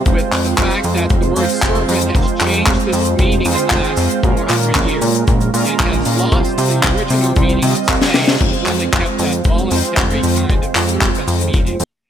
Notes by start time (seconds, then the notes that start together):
0.06 F1 G#3 C4 F4 C5, kick, closed hi-hat, cabasa
0.18 closed hi-hat, cabasa
0.32 F2, clap, open hi-hat, cabasa
0.44 closed hi-hat, cabasa
0.57 F1, kick, clap, closed hi-hat, cabasa
0.70 closed hi-hat, cabasa
0.84 F2, open hi-hat, cabasa
0.97 closed hi-hat, cabasa
1.10 F1, kick, closed hi-hat, cabasa
1.22 closed hi-hat, cabasa
1.36 F2 G#3 C4 F4 C5, open hi-hat, cabasa
1.49 closed hi-hat, cabasa
1.62 F1, kick, clap, closed hi-hat, cabasa
1.75 closed hi-hat, cabasa
1.89 F2, open hi-hat, cabasa
2.01 closed hi-hat, cabasa
2.14 F1 G#3 C4 F4 C5, kick, closed hi-hat, cabasa
2.27 closed hi-hat, cabasa
2.40 F2, clap, open hi-hat, cabasa
2.54 closed hi-hat, cabasa
2.66 F1, kick, clap, closed hi-hat, cabasa
2.80 closed hi-hat, cabasa
2.92 F2, open hi-hat, cabasa
3.05 closed hi-hat, cabasa
3.19 F1, kick, closed hi-hat, cabasa
3.32 closed hi-hat, cabasa
3.45 F2 G#3 C4 F4 C5, open hi-hat, cabasa
3.58 closed hi-hat, cabasa
3.70 F1, kick, clap, closed hi-hat, cabasa
3.84 closed hi-hat, cabasa
3.97 F2, open hi-hat, cabasa
4.10 closed hi-hat, cabasa
4.23 A#1 A#2 G#3 C#4 F4 A#4, kick, closed hi-hat, cabasa
4.37 closed hi-hat, cabasa
4.48 A#2, clap, open hi-hat, cabasa
4.63 closed hi-hat, cabasa
4.75 A#1, kick, clap, closed hi-hat, cabasa
4.88 closed hi-hat, cabasa
5.02 A#2, open hi-hat, cabasa
5.15 closed hi-hat, cabasa
5.27 A#1, kick, closed hi-hat, cabasa
5.41 closed hi-hat, cabasa
5.54 A#2 G#3 C#4 F4 A#4, open hi-hat, cabasa
5.66 closed hi-hat, cabasa
5.80 A#1, kick, clap, closed hi-hat, cabasa
5.93 closed hi-hat, cabasa
6.05 A#2, open hi-hat, cabasa
6.19 closed hi-hat, cabasa
6.32 C2 C3 G3 C4 F4 C5, kick, closed hi-hat, cabasa
6.45 closed hi-hat, cabasa
6.58 C3, open hi-hat, cabasa
6.70 closed hi-hat, cabasa
6.83 C2, kick, clap, closed hi-hat, cabasa
6.97 closed hi-hat, cabasa
7.10 C3, open hi-hat, cabasa
7.23 closed hi-hat, cabasa
7.36 C2, kick, closed hi-hat, cabasa
7.49 closed hi-hat, cabasa
7.62 C3 G3 C4 F4 D#5, open hi-hat, cabasa
7.75 closed hi-hat, cabasa
7.88 C2, kick, clap, closed hi-hat, cabasa
8.02 snare, closed hi-hat, cabasa
8.14 C3, snare, open hi-hat, cabasa
8.27 snare, closed hi-hat, cabasa
8.40 F1 G#3 C4 F4 C5, kick, closed hi-hat, crash, cabasa
8.53 closed hi-hat, cabasa
8.66 F2, clap, open hi-hat, cabasa
8.80 closed hi-hat, cabasa
8.93 F1, kick, clap, closed hi-hat, cabasa
9.06 closed hi-hat, cabasa
9.19 F2, open hi-hat, cabasa
9.32 closed hi-hat, cabasa
9.44 F1, kick, closed hi-hat, cabasa
9.58 closed hi-hat, cabasa
9.71 F2 G#3 C4 F4 C5, open hi-hat, cabasa
9.84 closed hi-hat, cabasa
9.96 F1, kick, clap, closed hi-hat, cabasa
10.10 closed hi-hat, cabasa
10.23 F2, open hi-hat, cabasa
10.36 closed hi-hat, cabasa
10.49 F1 G#3 C4 F4 C5, kick, closed hi-hat, cabasa
10.63 closed hi-hat, cabasa
10.75 F2, clap, open hi-hat, cabasa
10.88 closed hi-hat, cabasa
11.01 F1, kick, clap, closed hi-hat, cabasa
11.15 closed hi-hat, cabasa
11.28 F2, open hi-hat, cabasa
11.41 closed hi-hat, cabasa
11.54 F1, kick, closed hi-hat, cabasa
11.66 closed hi-hat, cabasa
11.80 F2 G#3 C4 F4 C5, open hi-hat, cabasa